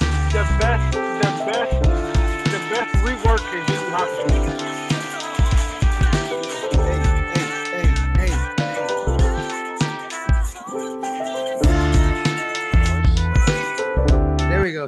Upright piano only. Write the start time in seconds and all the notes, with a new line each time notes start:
Already playing: C4 G4 A4
0.91 C4 G4 A4
1.23 G5
1.40 E5
1.54 C5
1.81 D3 D4
1.86 E4 F4
3.68 G4 B4
3.99 A4 C5
4.18 B4 D5
4.25 D3 C4
4.30 E4 G4
6.13 E4 G4
6.31 G4 B4
6.62 A4 C5
6.71 D3 D4
6.76 G4 A4
8.59 D5 F5
8.76 B4 D5
8.89 G4 B4
9.07 F4 A4
9.17 C4 G4
9.24 A4
10.71 C4 G4 A4
11.03 G5
11.20 E5
11.34 C5
11.60 D3 D4
11.65 E4 F4
13.47 G4 B4
13.78 A4 C5
13.97 B4 D5
14.05 D3 C4
14.10 E4 G4